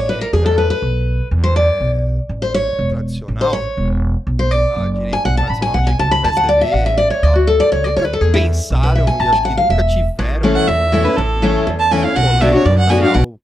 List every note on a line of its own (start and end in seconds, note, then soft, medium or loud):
0.00 0.20 A1 medium
0.09 0.21 B4 medium
0.21 0.33 A#4 medium
0.33 0.70 E2 medium
0.33 0.45 G#4 medium
0.46 0.57 A4 loud
0.58 0.69 B4 medium
0.70 1.27 B4 medium
0.82 1.19 B1 medium
1.31 1.68 E2 loud
1.44 1.55 C5 medium
1.56 1.91 D5 loud
1.81 2.17 B1 medium
2.29 2.66 A1 medium
2.42 2.54 C5 loud
2.54 2.89 C#5 loud
2.79 3.16 E1 medium
3.28 3.65 A1 medium
3.41 3.53 C5 medium
3.53 3.88 C#5 loud
3.77 4.14 E1 medium
4.27 4.63 B1 medium
4.39 4.51 C5 loud
4.51 4.88 D5 medium
4.76 5.13 F#1 medium
5.13 5.25 G#5 loud
5.25 5.44 B1 medium
5.25 5.37 F#5 medium
5.37 5.50 A5 medium
5.50 5.71 A1 medium
5.50 5.62 B5 loud
5.62 5.74 G#5 loud
5.74 5.96 B1 medium
5.74 5.87 F#5 medium
5.87 5.99 G#5 loud
5.99 6.20 C#2 medium
5.99 6.11 A5 loud
6.11 6.23 B5 loud
6.24 6.61 D2 loud
6.24 6.36 A5 medium
6.37 6.48 F#5 loud
6.49 6.61 D5 medium
6.61 6.74 E5 medium
6.73 7.10 A1 medium
6.73 6.86 F#5 loud
6.86 6.97 E5 medium
6.98 7.10 D5 medium
7.10 7.23 C#5 medium
7.23 7.59 D2 medium
7.23 7.35 D5 loud
7.36 7.47 F#4 medium
7.47 7.60 A4 medium
7.60 7.71 D5 loud
7.72 7.93 C#2 medium
7.72 7.84 C#5 loud
7.84 7.96 D5 loud
7.96 8.18 D2 medium
7.96 8.04 C#5 medium
8.05 8.13 B4 medium
8.13 8.21 A4 medium
8.21 8.58 E2 loud
8.21 8.33 G#4 medium
8.34 8.41 E4 loud
8.70 9.07 B1 medium
8.83 8.95 B4 medium
8.95 9.07 E5 medium
9.07 9.20 G#5 loud
9.20 9.57 A1 medium
9.20 9.32 A5 loud
9.33 9.44 G#5 loud
9.45 9.57 F#5 medium
9.57 9.69 F5 loud
9.69 10.06 E1 medium
9.69 10.04 E5 medium
10.19 10.56 A1 medium
10.19 10.66 A2 loud
10.43 10.67 E3 loud
10.43 10.67 A3 medium
10.43 10.67 C#4 loud
10.43 10.68 E4 loud
10.56 10.69 F#5 loud
10.68 11.05 E2 medium
10.68 11.15 E2 loud
10.68 11.07 E5 medium
10.92 11.05 E3 medium
10.92 11.05 A3 medium
10.92 11.05 C#4 medium
10.92 11.04 E4 loud
11.05 11.18 C#4 soft
11.05 11.17 E4 medium
11.05 11.18 B4 medium
11.17 11.54 A1 medium
11.17 11.65 A2 medium
11.17 11.67 A4 medium
11.42 11.66 E3 medium
11.42 11.66 A3 medium
11.42 11.66 C#4 loud
11.42 11.67 E4 loud
11.67 12.14 E2 loud
11.67 12.04 E2 medium
11.80 11.93 A5 loud
11.91 12.04 E3 medium
11.91 12.04 A3 medium
11.91 12.04 C#4 loud
11.91 12.03 E4 loud
11.91 12.06 G#5 medium
12.04 12.17 C#4 soft
12.04 12.16 E4 medium
12.04 12.17 F5 medium
12.16 12.53 B1 medium
12.16 12.63 B2 medium
12.16 12.43 F#5 loud
12.41 12.53 D3 medium
12.41 12.53 B3 medium
12.41 12.54 D4 loud
12.41 12.52 F#4 loud
12.41 12.53 E5 medium
12.53 12.66 D4 medium
12.53 12.65 F#4 medium
12.53 12.67 C#5 loud
12.65 13.02 F#2 medium
12.65 13.13 F#2 loud
12.65 12.78 D5 medium
12.78 12.91 F#5 loud
12.89 13.02 D3 medium
12.89 13.02 B3 loud
12.89 13.02 D4 medium
12.89 13.01 F#4 loud
12.89 13.02 G#5 medium
13.02 13.15 D4 soft
13.02 13.14 F#4 medium
13.02 13.15 F5 loud
13.14 13.24 B1 loud
13.14 13.24 B2 loud
13.14 13.24 F#5 medium